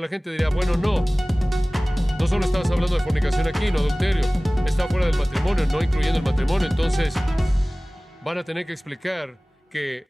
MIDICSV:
0, 0, Header, 1, 4, 480
1, 0, Start_track
1, 0, Key_signature, 3, "minor"
1, 0, Tempo, 451128
1, 417, Time_signature, 4, 2, 24, 8
1, 10707, End_track
2, 0, Start_track
2, 0, Title_t, "Synth arpeggio sound"
2, 0, Program_c, 0, 84
2, 543, Note_on_c, 0, 66, 80
2, 578, Note_off_c, 0, 66, 0
2, 657, Note_on_c, 0, 66, 80
2, 722, Note_off_c, 0, 66, 0
2, 895, Note_on_c, 0, 69, 84
2, 961, Note_off_c, 0, 69, 0
2, 1023, Note_on_c, 0, 66, 82
2, 1058, Note_off_c, 0, 66, 0
2, 1262, Note_on_c, 0, 78, 79
2, 1297, Note_off_c, 0, 78, 0
2, 1502, Note_on_c, 0, 66, 80
2, 1538, Note_off_c, 0, 66, 0
2, 1616, Note_on_c, 0, 66, 79
2, 1681, Note_off_c, 0, 66, 0
2, 1856, Note_on_c, 0, 69, 87
2, 1921, Note_off_c, 0, 69, 0
2, 1984, Note_on_c, 0, 78, 81
2, 2041, Note_off_c, 0, 78, 0
2, 2223, Note_on_c, 0, 78, 79
2, 2258, Note_off_c, 0, 78, 0
2, 2463, Note_on_c, 0, 66, 78
2, 2498, Note_off_c, 0, 66, 0
2, 2576, Note_on_c, 0, 66, 79
2, 2641, Note_off_c, 0, 66, 0
2, 2816, Note_on_c, 0, 69, 84
2, 2881, Note_off_c, 0, 69, 0
2, 2942, Note_on_c, 0, 66, 78
2, 2978, Note_off_c, 0, 66, 0
2, 3184, Note_on_c, 0, 78, 78
2, 3218, Note_off_c, 0, 78, 0
2, 3424, Note_on_c, 0, 66, 77
2, 3459, Note_off_c, 0, 66, 0
2, 3538, Note_on_c, 0, 66, 78
2, 3602, Note_off_c, 0, 66, 0
2, 3778, Note_on_c, 0, 69, 85
2, 3842, Note_off_c, 0, 69, 0
2, 3904, Note_on_c, 0, 78, 80
2, 3962, Note_off_c, 0, 78, 0
2, 4144, Note_on_c, 0, 78, 80
2, 4178, Note_off_c, 0, 78, 0
2, 4384, Note_on_c, 0, 66, 80
2, 4419, Note_off_c, 0, 66, 0
2, 4497, Note_on_c, 0, 66, 83
2, 4562, Note_off_c, 0, 66, 0
2, 4737, Note_on_c, 0, 69, 83
2, 4802, Note_off_c, 0, 69, 0
2, 4863, Note_on_c, 0, 66, 78
2, 4898, Note_off_c, 0, 66, 0
2, 5104, Note_on_c, 0, 78, 76
2, 5138, Note_off_c, 0, 78, 0
2, 5343, Note_on_c, 0, 66, 79
2, 5378, Note_off_c, 0, 66, 0
2, 5457, Note_on_c, 0, 66, 81
2, 5522, Note_off_c, 0, 66, 0
2, 5698, Note_on_c, 0, 69, 84
2, 5762, Note_off_c, 0, 69, 0
2, 5824, Note_on_c, 0, 78, 78
2, 5882, Note_off_c, 0, 78, 0
2, 6065, Note_on_c, 0, 78, 80
2, 6099, Note_off_c, 0, 78, 0
2, 6304, Note_on_c, 0, 66, 80
2, 6339, Note_off_c, 0, 66, 0
2, 6417, Note_on_c, 0, 66, 81
2, 6482, Note_off_c, 0, 66, 0
2, 6657, Note_on_c, 0, 69, 85
2, 6722, Note_off_c, 0, 69, 0
2, 6784, Note_on_c, 0, 66, 76
2, 6819, Note_off_c, 0, 66, 0
2, 7024, Note_on_c, 0, 78, 81
2, 7059, Note_off_c, 0, 78, 0
2, 7264, Note_on_c, 0, 66, 81
2, 7299, Note_off_c, 0, 66, 0
2, 7378, Note_on_c, 0, 67, 78
2, 7416, Note_off_c, 0, 67, 0
2, 7617, Note_on_c, 0, 78, 104
2, 7714, Note_off_c, 0, 78, 0
2, 7743, Note_on_c, 0, 64, 105
2, 7801, Note_off_c, 0, 64, 0
2, 7858, Note_on_c, 0, 66, 89
2, 8080, Note_off_c, 0, 66, 0
2, 10707, End_track
3, 0, Start_track
3, 0, Title_t, "Sub bass"
3, 0, Program_c, 1, 38
3, 543, Note_on_c, 1, 30, 79
3, 650, Note_off_c, 1, 30, 0
3, 656, Note_on_c, 1, 30, 99
3, 781, Note_off_c, 1, 30, 0
3, 1023, Note_on_c, 1, 30, 78
3, 1130, Note_off_c, 1, 30, 0
3, 1136, Note_on_c, 1, 30, 99
3, 1261, Note_off_c, 1, 30, 0
3, 1503, Note_on_c, 1, 30, 78
3, 1610, Note_off_c, 1, 30, 0
3, 1617, Note_on_c, 1, 30, 97
3, 1741, Note_off_c, 1, 30, 0
3, 1984, Note_on_c, 1, 30, 80
3, 2091, Note_off_c, 1, 30, 0
3, 2097, Note_on_c, 1, 30, 100
3, 2221, Note_off_c, 1, 30, 0
3, 2464, Note_on_c, 1, 30, 78
3, 2571, Note_off_c, 1, 30, 0
3, 2577, Note_on_c, 1, 30, 100
3, 2701, Note_off_c, 1, 30, 0
3, 2944, Note_on_c, 1, 30, 82
3, 3051, Note_off_c, 1, 30, 0
3, 3057, Note_on_c, 1, 30, 100
3, 3181, Note_off_c, 1, 30, 0
3, 3423, Note_on_c, 1, 30, 75
3, 3530, Note_off_c, 1, 30, 0
3, 3536, Note_on_c, 1, 30, 101
3, 3661, Note_off_c, 1, 30, 0
3, 3903, Note_on_c, 1, 30, 83
3, 4010, Note_off_c, 1, 30, 0
3, 4017, Note_on_c, 1, 30, 103
3, 4141, Note_off_c, 1, 30, 0
3, 4383, Note_on_c, 1, 30, 77
3, 4490, Note_off_c, 1, 30, 0
3, 4496, Note_on_c, 1, 30, 101
3, 4621, Note_off_c, 1, 30, 0
3, 4864, Note_on_c, 1, 30, 83
3, 4970, Note_off_c, 1, 30, 0
3, 4976, Note_on_c, 1, 30, 100
3, 5100, Note_off_c, 1, 30, 0
3, 5343, Note_on_c, 1, 30, 77
3, 5450, Note_off_c, 1, 30, 0
3, 5457, Note_on_c, 1, 30, 100
3, 5581, Note_off_c, 1, 30, 0
3, 5823, Note_on_c, 1, 30, 79
3, 5930, Note_off_c, 1, 30, 0
3, 5936, Note_on_c, 1, 30, 100
3, 6061, Note_off_c, 1, 30, 0
3, 6303, Note_on_c, 1, 30, 80
3, 6409, Note_off_c, 1, 30, 0
3, 6416, Note_on_c, 1, 30, 97
3, 6540, Note_off_c, 1, 30, 0
3, 6784, Note_on_c, 1, 30, 81
3, 6890, Note_off_c, 1, 30, 0
3, 6897, Note_on_c, 1, 30, 97
3, 7021, Note_off_c, 1, 30, 0
3, 7263, Note_on_c, 1, 30, 80
3, 7370, Note_off_c, 1, 30, 0
3, 7377, Note_on_c, 1, 30, 104
3, 7501, Note_off_c, 1, 30, 0
3, 7744, Note_on_c, 1, 30, 81
3, 7851, Note_off_c, 1, 30, 0
3, 7858, Note_on_c, 1, 30, 95
3, 8080, Note_off_c, 1, 30, 0
3, 10707, End_track
4, 0, Start_track
4, 0, Title_t, "Drums"
4, 416, Note_on_c, 9, 36, 119
4, 416, Note_on_c, 9, 42, 82
4, 522, Note_off_c, 9, 42, 0
4, 523, Note_off_c, 9, 36, 0
4, 543, Note_on_c, 9, 42, 55
4, 650, Note_off_c, 9, 42, 0
4, 656, Note_on_c, 9, 46, 108
4, 763, Note_off_c, 9, 46, 0
4, 784, Note_on_c, 9, 42, 56
4, 784, Note_on_c, 9, 47, 81
4, 890, Note_off_c, 9, 42, 0
4, 890, Note_off_c, 9, 47, 0
4, 896, Note_on_c, 9, 36, 121
4, 896, Note_on_c, 9, 42, 84
4, 1003, Note_off_c, 9, 36, 0
4, 1003, Note_off_c, 9, 42, 0
4, 1023, Note_on_c, 9, 42, 58
4, 1023, Note_on_c, 9, 47, 92
4, 1129, Note_off_c, 9, 42, 0
4, 1129, Note_off_c, 9, 47, 0
4, 1136, Note_on_c, 9, 46, 106
4, 1242, Note_off_c, 9, 46, 0
4, 1263, Note_on_c, 9, 42, 58
4, 1369, Note_off_c, 9, 42, 0
4, 1376, Note_on_c, 9, 36, 123
4, 1376, Note_on_c, 9, 42, 84
4, 1482, Note_off_c, 9, 36, 0
4, 1482, Note_off_c, 9, 42, 0
4, 1504, Note_on_c, 9, 42, 57
4, 1504, Note_on_c, 9, 47, 78
4, 1610, Note_off_c, 9, 42, 0
4, 1610, Note_off_c, 9, 47, 0
4, 1616, Note_on_c, 9, 46, 100
4, 1722, Note_off_c, 9, 46, 0
4, 1743, Note_on_c, 9, 42, 55
4, 1850, Note_off_c, 9, 42, 0
4, 1856, Note_on_c, 9, 36, 122
4, 1856, Note_on_c, 9, 39, 124
4, 1856, Note_on_c, 9, 42, 85
4, 1962, Note_off_c, 9, 39, 0
4, 1962, Note_off_c, 9, 42, 0
4, 1963, Note_off_c, 9, 36, 0
4, 1983, Note_on_c, 9, 42, 56
4, 2089, Note_off_c, 9, 42, 0
4, 2095, Note_on_c, 9, 46, 108
4, 2095, Note_on_c, 9, 47, 92
4, 2202, Note_off_c, 9, 46, 0
4, 2202, Note_off_c, 9, 47, 0
4, 2222, Note_on_c, 9, 42, 55
4, 2329, Note_off_c, 9, 42, 0
4, 2335, Note_on_c, 9, 42, 84
4, 2336, Note_on_c, 9, 36, 127
4, 2442, Note_off_c, 9, 42, 0
4, 2443, Note_off_c, 9, 36, 0
4, 2463, Note_on_c, 9, 42, 54
4, 2569, Note_off_c, 9, 42, 0
4, 2576, Note_on_c, 9, 46, 113
4, 2683, Note_off_c, 9, 46, 0
4, 2704, Note_on_c, 9, 42, 55
4, 2704, Note_on_c, 9, 47, 77
4, 2810, Note_off_c, 9, 42, 0
4, 2810, Note_off_c, 9, 47, 0
4, 2817, Note_on_c, 9, 36, 124
4, 2817, Note_on_c, 9, 42, 84
4, 2923, Note_off_c, 9, 36, 0
4, 2923, Note_off_c, 9, 42, 0
4, 2943, Note_on_c, 9, 42, 59
4, 2943, Note_on_c, 9, 47, 92
4, 3050, Note_off_c, 9, 42, 0
4, 3050, Note_off_c, 9, 47, 0
4, 3056, Note_on_c, 9, 46, 113
4, 3163, Note_off_c, 9, 46, 0
4, 3183, Note_on_c, 9, 42, 56
4, 3290, Note_off_c, 9, 42, 0
4, 3297, Note_on_c, 9, 36, 127
4, 3297, Note_on_c, 9, 42, 84
4, 3403, Note_off_c, 9, 36, 0
4, 3403, Note_off_c, 9, 42, 0
4, 3423, Note_on_c, 9, 42, 55
4, 3423, Note_on_c, 9, 47, 79
4, 3530, Note_off_c, 9, 42, 0
4, 3530, Note_off_c, 9, 47, 0
4, 3537, Note_on_c, 9, 46, 108
4, 3643, Note_off_c, 9, 46, 0
4, 3663, Note_on_c, 9, 42, 56
4, 3770, Note_off_c, 9, 42, 0
4, 3777, Note_on_c, 9, 36, 123
4, 3777, Note_on_c, 9, 39, 122
4, 3777, Note_on_c, 9, 42, 88
4, 3883, Note_off_c, 9, 36, 0
4, 3883, Note_off_c, 9, 39, 0
4, 3883, Note_off_c, 9, 42, 0
4, 3903, Note_on_c, 9, 42, 55
4, 4010, Note_off_c, 9, 42, 0
4, 4017, Note_on_c, 9, 46, 115
4, 4017, Note_on_c, 9, 47, 87
4, 4123, Note_off_c, 9, 46, 0
4, 4123, Note_off_c, 9, 47, 0
4, 4144, Note_on_c, 9, 42, 54
4, 4250, Note_off_c, 9, 42, 0
4, 4257, Note_on_c, 9, 36, 125
4, 4257, Note_on_c, 9, 42, 82
4, 4363, Note_off_c, 9, 36, 0
4, 4363, Note_off_c, 9, 42, 0
4, 4384, Note_on_c, 9, 42, 57
4, 4490, Note_off_c, 9, 42, 0
4, 4497, Note_on_c, 9, 46, 112
4, 4604, Note_off_c, 9, 46, 0
4, 4625, Note_on_c, 9, 42, 54
4, 4625, Note_on_c, 9, 47, 79
4, 4732, Note_off_c, 9, 42, 0
4, 4732, Note_off_c, 9, 47, 0
4, 4737, Note_on_c, 9, 36, 127
4, 4738, Note_on_c, 9, 42, 83
4, 4844, Note_off_c, 9, 36, 0
4, 4844, Note_off_c, 9, 42, 0
4, 4865, Note_on_c, 9, 42, 57
4, 4865, Note_on_c, 9, 47, 92
4, 4972, Note_off_c, 9, 42, 0
4, 4972, Note_off_c, 9, 47, 0
4, 4978, Note_on_c, 9, 46, 112
4, 5085, Note_off_c, 9, 46, 0
4, 5105, Note_on_c, 9, 42, 56
4, 5211, Note_off_c, 9, 42, 0
4, 5217, Note_on_c, 9, 36, 127
4, 5218, Note_on_c, 9, 42, 83
4, 5324, Note_off_c, 9, 36, 0
4, 5324, Note_off_c, 9, 42, 0
4, 5345, Note_on_c, 9, 42, 55
4, 5345, Note_on_c, 9, 47, 84
4, 5451, Note_off_c, 9, 42, 0
4, 5451, Note_off_c, 9, 47, 0
4, 5457, Note_on_c, 9, 46, 114
4, 5564, Note_off_c, 9, 46, 0
4, 5585, Note_on_c, 9, 42, 55
4, 5691, Note_off_c, 9, 42, 0
4, 5697, Note_on_c, 9, 36, 126
4, 5698, Note_on_c, 9, 39, 119
4, 5698, Note_on_c, 9, 42, 84
4, 5804, Note_off_c, 9, 36, 0
4, 5804, Note_off_c, 9, 39, 0
4, 5804, Note_off_c, 9, 42, 0
4, 5825, Note_on_c, 9, 42, 55
4, 5931, Note_off_c, 9, 42, 0
4, 5938, Note_on_c, 9, 46, 113
4, 5938, Note_on_c, 9, 47, 90
4, 6044, Note_off_c, 9, 46, 0
4, 6044, Note_off_c, 9, 47, 0
4, 6065, Note_on_c, 9, 42, 55
4, 6171, Note_off_c, 9, 42, 0
4, 6177, Note_on_c, 9, 36, 125
4, 6177, Note_on_c, 9, 42, 81
4, 6284, Note_off_c, 9, 36, 0
4, 6284, Note_off_c, 9, 42, 0
4, 6305, Note_on_c, 9, 42, 55
4, 6411, Note_off_c, 9, 42, 0
4, 6418, Note_on_c, 9, 46, 111
4, 6524, Note_off_c, 9, 46, 0
4, 6544, Note_on_c, 9, 42, 52
4, 6544, Note_on_c, 9, 47, 86
4, 6651, Note_off_c, 9, 42, 0
4, 6651, Note_off_c, 9, 47, 0
4, 6657, Note_on_c, 9, 36, 127
4, 6657, Note_on_c, 9, 42, 79
4, 6763, Note_off_c, 9, 36, 0
4, 6764, Note_off_c, 9, 42, 0
4, 6784, Note_on_c, 9, 42, 56
4, 6784, Note_on_c, 9, 47, 97
4, 6891, Note_off_c, 9, 42, 0
4, 6891, Note_off_c, 9, 47, 0
4, 6897, Note_on_c, 9, 46, 109
4, 7004, Note_off_c, 9, 46, 0
4, 7024, Note_on_c, 9, 42, 53
4, 7024, Note_on_c, 9, 47, 84
4, 7130, Note_off_c, 9, 42, 0
4, 7130, Note_off_c, 9, 47, 0
4, 7137, Note_on_c, 9, 36, 127
4, 7137, Note_on_c, 9, 42, 84
4, 7243, Note_off_c, 9, 36, 0
4, 7243, Note_off_c, 9, 42, 0
4, 7264, Note_on_c, 9, 42, 54
4, 7264, Note_on_c, 9, 47, 87
4, 7370, Note_off_c, 9, 42, 0
4, 7370, Note_off_c, 9, 47, 0
4, 7376, Note_on_c, 9, 46, 109
4, 7483, Note_off_c, 9, 46, 0
4, 7503, Note_on_c, 9, 42, 55
4, 7609, Note_off_c, 9, 42, 0
4, 7617, Note_on_c, 9, 36, 127
4, 7617, Note_on_c, 9, 39, 118
4, 7617, Note_on_c, 9, 42, 79
4, 7723, Note_off_c, 9, 39, 0
4, 7723, Note_off_c, 9, 42, 0
4, 7724, Note_off_c, 9, 36, 0
4, 7744, Note_on_c, 9, 42, 53
4, 7850, Note_off_c, 9, 42, 0
4, 7857, Note_on_c, 9, 36, 117
4, 7857, Note_on_c, 9, 49, 91
4, 7963, Note_off_c, 9, 49, 0
4, 7964, Note_off_c, 9, 36, 0
4, 10707, End_track
0, 0, End_of_file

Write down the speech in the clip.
la gente diría, bueno, no, no solo estás hablando de fornicación aquí, no adulterio, está fuera del matrimonio, no incluyendo el matrimonio, entonces van a tener que explicar que